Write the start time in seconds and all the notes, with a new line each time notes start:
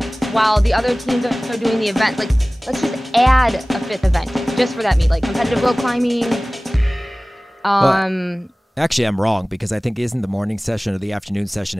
0.00 snare, closed hi-hat
0.13 shaker
0.22 snare, closed hi-hat, shaker
0.34 snare, shaker
0.44 closed hi-hat
0.56 kick, shaker
0.65 closed hi-hat, shaker
0.78 snare, shaker
0.88 snare, closed hi-hat
1.00 shaker
1.09 snare, closed hi-hat, shaker
1.21 snare, shaker
1.31 snare, closed hi-hat
1.43 snare, shaker
1.52 closed hi-hat, shaker
1.65 snare, closed hi-hat, shaker
1.74 snare
1.86 closed hi-hat, shaker
1.96 snare, closed hi-hat, shaker
2.08 snare, shaker
2.18 snare, closed hi-hat
2.30 kick, shaker
2.40 closed hi-hat, shaker
2.52 shaker
2.62 closed hi-hat
2.73 snare, shaker
2.83 snare, closed hi-hat, shaker
2.95 snare, shaker
3.05 closed hi-hat
3.17 snare, shaker
3.26 kick, closed hi-hat, shaker
3.39 shaker
3.48 snare, closed hi-hat
3.60 shaker
3.70 snare, closed hi-hat, shaker
3.82 snare, shaker
3.93 closed hi-hat
4.03 kick, shaker
4.14 closed hi-hat, shaker
4.26 snare, shaker
4.35 snare, closed hi-hat
4.48 snare, closed hi-hat, shaker
4.57 snare, closed hi-hat, shaker
4.70 snare, shaker
4.80 closed hi-hat
4.91 kick, shaker
5.01 kick, closed hi-hat, shaker
5.13 shaker
5.23 snare, closed hi-hat
5.34 snare, closed hi-hat, shaker
5.44 snare, closed hi-hat, shaker
5.56 snare, closed hi-hat, shaker
5.66 snare, closed hi-hat
5.78 snare, closed hi-hat, shaker
5.88 closed hi-hat, shaker
6.00 shaker
6.10 closed hi-hat
6.21 snare, shaker
6.31 snare, closed hi-hat, shaker
6.43 snare, shaker
6.53 closed hi-hat
6.65 snare, shaker
6.74 kick, crash